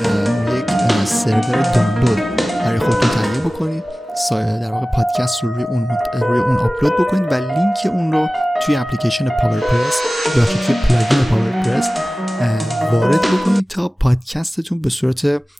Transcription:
0.04 A#1 F3 A#4, kick, closed hi-hat
0.26 A#3 D5, closed hi-hat
0.36 F2
0.47 D#4 D#5
0.52 A#1
0.68 A#1 F3 F5, kick, closed hi-hat
0.79 closed hi-hat
0.90 A#2 F3, snare, clap, closed hi-hat
1.00 A#1
1.11 A#1 A#3
1.32 A#3 F#5
1.43 closed hi-hat
1.53 F3 D#4 F5, cross-stick
1.64 closed hi-hat
1.75 F3 D#5, closed hi-hat
1.80 A#1
1.96 A#3
2.06 A#1, kick, closed hi-hat
2.17 D#4 D#5
2.28 D2
2.38 A#1 F3, kick, cross-stick, snare, closed hi-hat
2.49 F5, closed hi-hat
2.60 G#1 F3 D#5
2.70 A#1
2.81 A#1 A#2 B4
2.92 closed hi-hat
3.02 G#1 A#3, snare, clap
3.13 F2, kick
3.23 D#4 A#4, cross-stick, closed hi-hat
3.34 closed hi-hat
3.45 A#4
3.66 D5
3.87 D#5
4.08 F5
4.72 F#5
4.94 F5
5.15 D#5
5.58 D#5
5.90 F5
6.00 D#5
6.21 B4
6.64 A#4
6.85 B4
7.07 D5
7.28 D#5
7.49 F5
8.13 F#5
8.34 F5
8.55 D#5
8.98 D#5
9.30 F5
9.40 D#5, reverse cymbal
9.62 B4
10.04 A#4
10.25 D#3 A#4, closed hi-hat, crash, downlifter
10.47 F#3 D5, closed hi-hat
10.68 A#3 D#5
10.89 D#3 F5, closed hi-hat
11.00 closed hi-hat
11.11 D#3, snare, clap, closed hi-hat
11.32 F#3
11.53 F#3 F#5
11.64 closed hi-hat
11.74 A#3 F5
11.86 closed hi-hat
11.96 D#3 D#5, closed hi-hat
12.17 F#3
12.28 closed hi-hat
12.38 A#2 D#5
12.60 D#3, closed hi-hat
12.70 F5, closed hi-hat
12.81 D#3 D#5
13.02 F#3 B4
13.13 closed hi-hat
13.24 F#3, snare, clap
13.45 A#3 A#4, open hi-hat
13.56 closed hi-hat

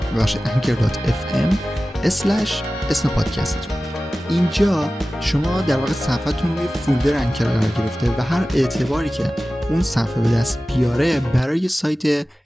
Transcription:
Already playing: A1 F3 G3 C#4 D#4 F4 G4 A#4 C#5
0.02 kick, snare, ride bell, tambourine
0.20 G#1 G#2 C4 D#4 G#4 C5 D#5, kick, ride bell, tambourine
0.45 C4 D#4 G#4 C5 D#5, ride bell, tambourine
0.64 A#1, snare, clap, ride bell, tambourine
0.76 C4 D#4 G#4 C5 D#5
0.89 C2 D#3 G#3 C4 G#4 C5 D#5, ride bell, tambourine
1.08 D#2 C4 D#4 G#4 C5 F5, kick, ride bell, tambourine
1.32 C4 D#4 G#4 C5 D#5, ride bell, tambourine
1.51 G1, kick, snare, clap, ride bell, tambourine
1.63 C4 D#4 G#4 C5 D#5
1.77 kick, ride bell, tambourine
1.94 F#1 A#3 C#4 F#4 A#4 C#5, kick, ride bell, tambourine
2.20 A#3 C#4 F#4 A#4 C#5, ride bell, tambourine
2.39 A#1, snare, clap, ride bell, tambourine
2.50 A#3 C#4 F#4 A#4 D#5
2.63 F#3 A#3 C#4 A#4 C#5 F5, ride bell, tambourine
2.82 C#2 A#3 C#4 F#4 A#4 C#5, kick, ride bell, tambourine
3.07 A#3 C#4 F#4 A#4 C#5, ride bell, tambourine
3.26 E2, kick, snare, clap, ride bell, tambourine
3.38 A#3 C#4 F#4 A#4 C#5
3.51 kick, snare, ride bell, tambourine
3.69 D#2 D#3 A#3 D#4 G4 A#4 D#5, kick, ride bell, tambourine
3.83 snare
3.94 A#3 D#4 G4 A#4 C#5, ride bell, tambourine
4.13 F2, snare, clap, ride bell, tambourine
4.25 A#3 D#4 G4 A#4 D#5
4.37 G3 A#3 D#4 C#5, ride bell, tambourine
4.56 G2 A#3 D#4 G4 A#4 C5 D#5, kick, ride bell, tambourine
4.81 G#2 A#3 D#4 G4 A#4 F5, ride bell, tambourine
5.00 A1 G4, kick, snare, clap, ride bell, tambourine
5.13 A#3 D#4 G4 A#4 F5
5.24 A#4, kick, snare, ride bell, tambourine
5.43 G#1 G#2 G#3 C4 D#4 G#4 C5 D#5, kick, ride bell, tambourine
5.57 snare
5.69 C4 D#4 G#4 C5 D#5, ride bell, tambourine
5.86 C2 D#4 A#4, snare, clap, ride bell, tambourine
6.00 C4 D#4 G#4 C5 F5
6.12 ride bell, tambourine
6.29 D#2 G#3 C4 D#4 G#4 C5 F5, kick, ride bell, tambourine
6.56 C4 D#4 G#4 C5 D#5, ride bell, tambourine
6.65 D#4 G#4 C5
6.74 D2, kick, snare, clap, ride bell, tambourine
6.87 C4 D#4 G#4 C5 F#5
6.99 F4 G#4 C#5, kick, snare, ride bell, tambourine
7.18 C#2 C#3 C#4 F4 G#4 C#5 F5, kick, ride bell, tambourine
7.32 snare
7.44 C#4 F4 G#4 C#5 D#5, ride bell, tambourine
7.62 F2, snare, clap, ride bell, tambourine
7.75 C#4 F4 G#4 C#5 F5
7.87 G#3 C#4 F4, ride bell, tambourine
8.06 G#1 C#4 F4 G#4 C#5 G#5, kick, ride bell, tambourine
8.31 C#4 F4 G#4 C#5 F5, ride bell, tambourine
8.50 A#1, kick, snare, clap, tambourine
8.62 C#4 F4 G#4 C#5 D#5
8.75 snare, tambourine
8.84 snare
8.93 C#2 C#3 F3 G#3 C#4 F4 G4 G#4 C#5, kick, closed hi-hat
8.99 G#4
9.07 snare
9.18 C#4 F4 G#4 C#5, closed hi-hat
9.37 A#1, snare, closed hi-hat
9.49 C#4 F4 G#4 C#5
9.62 G#4, kick, closed hi-hat
9.80 G#1 C#4 F4 G#4 A#4, kick, closed hi-hat
9.99 G4
10.05 C#4 F4 G#4 C5, closed hi-hat
10.24 C#2 G#4, snare, closed hi-hat
10.37 C#4 F4 G#4 D#5
10.50 F4, kick, snare, closed hi-hat
10.69 C#2 C#3 F3 A#3 C#4 F4 A#4 C#5, kick, closed hi-hat
10.82 snare
10.93 C#4 F4 A#4 C5, closed hi-hat
11.12 D#2, snare, closed hi-hat
11.24 C#4 F4 A#4 C5

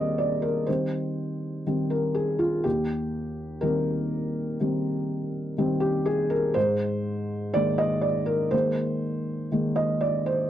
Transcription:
Already playing: D#2 D#3 G3 C4 G#4 A#4 C5 D5 D#5
0.18 D5
0.42 A#4
0.67 D#3 G3 C4 C5
1.67 D#3 G3 C4
1.90 A#4
2.15 G#4
2.39 F4
2.64 D#2 G4
3.61 D#3 G3 C4 A#4
4.60 D#3 G3 C4
5.58 D#3 G3 C4
5.80 G4
6.06 G#4
6.30 A#4
6.54 G#2 C5
7.54 D#3 G#3 A#3 D5
7.78 D#5
8.01 D5
8.26 A#4
8.51 D#3 G#3 A#3 C5
9.52 D#3 G#3 A#3
9.76 D#5
10.01 D5
10.26 C5

